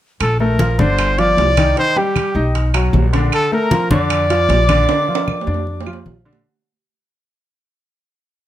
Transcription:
0.20 A#1 A4 A5, high conga, high timbale, claves
0.40 A3 A4 A#4 A#5, high conga
0.59 F3 F4, high conga, high timbale
0.79 G1 D3 D4 C5 C6, high conga
0.99 high conga, high timbale, claves
1.18 F3 F4 D5 D6, high conga, high timbale
1.37 C2, high conga, high timbale, low timbale
1.57 D#3 D#4, high conga, high timbale, claves
1.77 D#3 D#4 C5 C6, high conga, high timbale
1.96 G3 G4 G5, high conga
2.16 high conga, high timbale, claves
2.35 B1 D#4 D#5, high conga
2.55 high conga, high timbale
2.74 F#3 F#4, high conga, high timbale, claves
2.93 A#1, high conga, low timbale
3.13 D3 D4, high conga, high timbale
3.32 A4 A5, high conga, high timbale, claves
3.52 A3 A4 A#4 A#5, high conga
3.71 F3 F4, high conga, high timbale
3.90 F2 D3 D4 D5 D6, high conga
4.10 high conga, high timbale, claves
4.30 F3 F4, high conga, high timbale
4.49 A#1, high conga, high timbale, low timbale
4.69 D3 D4, high conga, high timbale, claves
4.88 D3 D4, high conga, high timbale
5.08 F3 F4, high conga
5.15 high timbale
5.28 high conga, claves
5.41 low timbale
5.47 F2 D4 D5, high conga
5.54 low timbale
5.67 high conga
5.80 low timbale
5.86 F3 F4, high conga, claves
5.93 low timbale
6.05 A#1, high conga, low timbale
6.25 D3 D4, high conga
6.33 low timbale

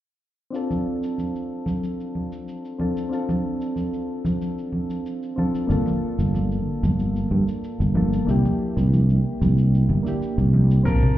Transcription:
0.50 C4 D4 F4
0.54 A4, cabasa
0.71 high conga, cabasa
1.03 cabasa
1.18 high conga, cabasa
1.36 cabasa
1.66 high conga, cabasa
1.83 cabasa
2.00 cabasa
2.15 high conga
2.32 cabasa
2.48 cabasa
2.65 cabasa
2.78 C4 D4 F4 A4, high conga
2.97 cabasa
3.09 C4 D4 F4, cabasa
3.14 A4
3.29 high conga, cabasa
3.61 cabasa
3.76 high conga, cabasa
3.93 cabasa
4.25 high conga, cabasa
4.42 cabasa
4.58 cabasa
4.72 high conga
4.90 cabasa
5.06 cabasa
5.23 cabasa
5.36 C4 D4 F4 A4, high conga
5.55 cabasa
5.67 G1 A#3 D4 F4, cabasa
5.72 A4
5.86 high conga, cabasa
6.19 G1, cabasa
6.34 high conga, cabasa
6.51 cabasa
6.83 G1, high conga, cabasa
6.99 cabasa
7.16 cabasa
7.31 G2, high conga
7.48 cabasa
7.64 cabasa
7.80 G1, cabasa
7.94 A#3 D4 F4 A4, high conga
8.13 cabasa
8.25 C2 A#3 D4 E4, cabasa
8.30 G4
8.45 high conga, cabasa
8.77 C2, cabasa
8.93 high conga, cabasa
9.10 cabasa
9.41 C2, high conga, cabasa
9.58 cabasa
9.74 cabasa
9.89 G1, high conga
10.03 A#3 D4 E4, cabasa
10.08 G4
10.22 cabasa
10.38 C2, cabasa
10.54 high conga
10.71 cabasa
10.83 A#1 C4 D4 F4 A#4, kick, crash, cabasa
10.88 A5
11.03 low conga, cabasa

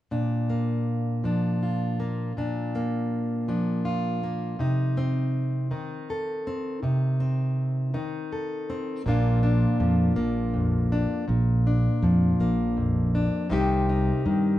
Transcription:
0.11 A#2 D4
0.50 A#3
1.24 F3 D4
1.63 F4
2.00 A#3
2.37 A#2 D4
2.75 A#3
3.48 F3 D4
3.85 F4
4.23 A#3
4.59 C3 D#4
4.97 C4
5.71 D#3 D#4
6.10 A4
6.47 C4
6.83 C3 D#4
7.20 C4
7.94 D#3 D#4
8.32 A4
8.70 C4
9.06 A#1 A#2 F3 A#3 D4 F4
9.43 D4
9.80 F2 F3
10.16 A#1 A#3
10.54 F2
10.92 D4
11.28 A#1 A#2
11.67 D4
12.02 F2 F3
12.40 A#1 A#3
12.77 F2
13.15 D4
13.49 C2 C3 D#3 C4 D#4 G4
13.89 D#4
14.26 G2 D#3

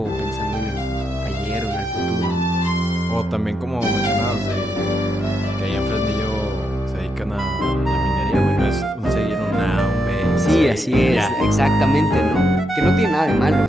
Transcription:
0.04 C2 C3 E3 G3 C4 A5
0.08 G4
0.53 G5
0.78 F5
1.01 E5
1.35 F5
1.72 G5
1.94 F2 F3 A3 C4 G4
2.23 B5
2.31 A5
2.66 C6
3.81 G1 G2 E3 G3 C4 G5
3.85 G4
4.06 F5
4.29 E5
4.53 D5
4.75 G1 G2 F3 B3 D4 G4
5.23 E5
5.47 D5
5.68 C2 C3 E3 C4 D4 G4
7.38 B5
7.59 C2 C3 D#3 G3 C4 C6
7.63 G4
7.86 A#5
8.32 G1 G2 D#3 G3 C4 G4 G#5
8.56 C2 C3 F3 A3 F4 G5
8.82 F5
9.03 C2 C3 F3 A3 F4 D#5
9.28 G#1 D#5
9.34 G1
9.41 G#1
9.46 A1
9.50 A#1 A#2 D3 F3 A#3 F4 F5
9.77 D5
10.22 F1 F2 D3 F3 A#3 F4
10.45 D#2 D#3 G3 A#3 G4
10.92 A#1 A#2 D#3 G3 A#3 G4
11.17 A#5
11.37 G#1 G#2 D#3 G#3 C4 C6
11.42 G#4
11.65 A#5
12.10 D#1 D#2 D#3 G#3 C4 G#4 G#5
12.33 F#1 F#2 D3 F#3 A3 C4 F#4 F#5
12.56 E5 F#5
12.69 F#5
12.80 F#1 F#2 D3 F#3 A3 C4 F#4
13.04 A5
13.25 G1 G2 D3 G3 B3 G5
13.29 G4
13.51 F5

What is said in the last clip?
o pensando en el ayer o en el futuro, ¿no? O también como mencionabas de que ahí en Fresnillo se dedican a la minería, güey, no es un seguir un A, un B y un sí, C. Sí, así es, exactamente, ¿no? Que no tiene nada de malo, o